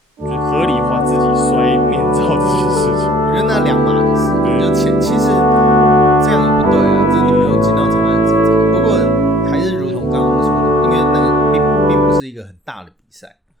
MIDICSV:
0, 0, Header, 1, 6, 480
1, 0, Start_track
1, 0, Key_signature, 2, "major"
1, 0, Tempo, 826446
1, 123, Time_signature, 3, 2, 24, 8
1, 603, Tempo, 887574
1, 1083, Tempo, 807537
1, 1563, Tempo, 782269
1, 3963, Tempo, 846262
1, 5403, Tempo, 820793
1, 6363, Tempo, 924499
1, 6843, Tempo, 843882
1, 7099, End_track
2, 0, Start_track
2, 0, Title_t, "Trumpet section"
2, 0, Program_c, 0, 61
2, 121, Note_on_c, 0, 66, 42
2, 1061, Note_off_c, 0, 66, 0
2, 1084, Note_on_c, 0, 71, 47
2, 1563, Note_off_c, 0, 71, 0
2, 1566, Note_on_c, 0, 69, 39
2, 2033, Note_on_c, 0, 67, 42
2, 2043, Note_off_c, 0, 69, 0
2, 2754, Note_off_c, 0, 67, 0
2, 2989, Note_on_c, 0, 66, 55
2, 3688, Note_off_c, 0, 66, 0
2, 3713, Note_on_c, 0, 69, 51
2, 3962, Note_off_c, 0, 69, 0
2, 3962, Note_on_c, 0, 71, 54
2, 4439, Note_off_c, 0, 71, 0
2, 4442, Note_on_c, 0, 73, 46
2, 5386, Note_off_c, 0, 73, 0
2, 5881, Note_on_c, 0, 66, 47
2, 6822, Note_off_c, 0, 66, 0
2, 6846, Note_on_c, 0, 71, 52
2, 7099, Note_off_c, 0, 71, 0
2, 7099, End_track
3, 0, Start_track
3, 0, Title_t, "Flugelhorn"
3, 0, Program_c, 1, 56
3, 116, Note_on_c, 1, 62, 30
3, 576, Note_off_c, 1, 62, 0
3, 597, Note_on_c, 1, 62, 28
3, 2013, Note_off_c, 1, 62, 0
3, 2038, Note_on_c, 1, 64, 31
3, 2508, Note_off_c, 1, 64, 0
3, 2515, Note_on_c, 1, 64, 39
3, 2986, Note_off_c, 1, 64, 0
3, 2995, Note_on_c, 1, 62, 45
3, 3960, Note_on_c, 1, 64, 39
3, 3969, Note_off_c, 1, 62, 0
3, 4339, Note_off_c, 1, 64, 0
3, 4435, Note_on_c, 1, 64, 36
3, 5670, Note_off_c, 1, 64, 0
3, 5887, Note_on_c, 1, 62, 35
3, 7099, Note_off_c, 1, 62, 0
3, 7099, End_track
4, 0, Start_track
4, 0, Title_t, "Euphonium"
4, 0, Program_c, 2, 58
4, 122, Note_on_c, 2, 57, 32
4, 346, Note_off_c, 2, 57, 0
4, 361, Note_on_c, 2, 59, 30
4, 597, Note_on_c, 2, 57, 30
4, 605, Note_off_c, 2, 59, 0
4, 1079, Note_on_c, 2, 54, 35
4, 1087, Note_off_c, 2, 57, 0
4, 1328, Note_on_c, 2, 55, 31
4, 1337, Note_off_c, 2, 54, 0
4, 1557, Note_off_c, 2, 55, 0
4, 1561, Note_on_c, 2, 57, 34
4, 2499, Note_off_c, 2, 57, 0
4, 2518, Note_on_c, 2, 59, 36
4, 2988, Note_off_c, 2, 59, 0
4, 2992, Note_on_c, 2, 57, 47
4, 3962, Note_on_c, 2, 59, 39
4, 3971, Note_off_c, 2, 57, 0
4, 4440, Note_off_c, 2, 59, 0
4, 4447, Note_on_c, 2, 57, 33
4, 4871, Note_off_c, 2, 57, 0
4, 4928, Note_on_c, 2, 57, 36
4, 5152, Note_off_c, 2, 57, 0
4, 5168, Note_on_c, 2, 59, 34
4, 5405, Note_on_c, 2, 61, 34
4, 5414, Note_off_c, 2, 59, 0
4, 5647, Note_on_c, 2, 54, 29
4, 5656, Note_off_c, 2, 61, 0
4, 5879, Note_off_c, 2, 54, 0
4, 5883, Note_on_c, 2, 57, 36
4, 7099, Note_off_c, 2, 57, 0
4, 7099, End_track
5, 0, Start_track
5, 0, Title_t, "Trombone"
5, 0, Program_c, 3, 57
5, 127, Note_on_c, 3, 57, 30
5, 362, Note_on_c, 3, 62, 34
5, 371, Note_off_c, 3, 57, 0
5, 595, Note_on_c, 3, 59, 37
5, 604, Note_off_c, 3, 62, 0
5, 1084, Note_on_c, 3, 57, 30
5, 1093, Note_off_c, 3, 59, 0
5, 1327, Note_on_c, 3, 54, 33
5, 1336, Note_off_c, 3, 57, 0
5, 1562, Note_on_c, 3, 55, 33
5, 1571, Note_off_c, 3, 54, 0
5, 1794, Note_off_c, 3, 55, 0
5, 1798, Note_on_c, 3, 57, 35
5, 2038, Note_on_c, 3, 59, 41
5, 2048, Note_off_c, 3, 57, 0
5, 2280, Note_on_c, 3, 57, 39
5, 2289, Note_off_c, 3, 59, 0
5, 2523, Note_on_c, 3, 55, 43
5, 2532, Note_off_c, 3, 57, 0
5, 3004, Note_on_c, 3, 59, 48
5, 3013, Note_off_c, 3, 55, 0
5, 3479, Note_on_c, 3, 57, 40
5, 3488, Note_off_c, 3, 59, 0
5, 3959, Note_off_c, 3, 57, 0
5, 3963, Note_on_c, 3, 55, 40
5, 4206, Note_on_c, 3, 59, 40
5, 4214, Note_off_c, 3, 55, 0
5, 4440, Note_on_c, 3, 57, 38
5, 4449, Note_off_c, 3, 59, 0
5, 5645, Note_off_c, 3, 57, 0
5, 5887, Note_on_c, 3, 59, 38
5, 6127, Note_on_c, 3, 57, 32
5, 6136, Note_off_c, 3, 59, 0
5, 6369, Note_on_c, 3, 59, 38
5, 6377, Note_off_c, 3, 57, 0
5, 6605, Note_off_c, 3, 59, 0
5, 6610, Note_on_c, 3, 57, 34
5, 6847, Note_on_c, 3, 55, 36
5, 6855, Note_off_c, 3, 57, 0
5, 7097, Note_off_c, 3, 55, 0
5, 7099, End_track
6, 0, Start_track
6, 0, Title_t, "Tuba"
6, 0, Program_c, 4, 58
6, 125, Note_on_c, 4, 38, 29
6, 2974, Note_off_c, 4, 38, 0
6, 3001, Note_on_c, 4, 38, 42
6, 3941, Note_off_c, 4, 38, 0
6, 3965, Note_on_c, 4, 31, 40
6, 4440, Note_on_c, 4, 33, 37
6, 4448, Note_off_c, 4, 31, 0
6, 5695, Note_off_c, 4, 33, 0
6, 5884, Note_on_c, 4, 38, 34
6, 7099, Note_off_c, 4, 38, 0
6, 7099, End_track
0, 0, End_of_file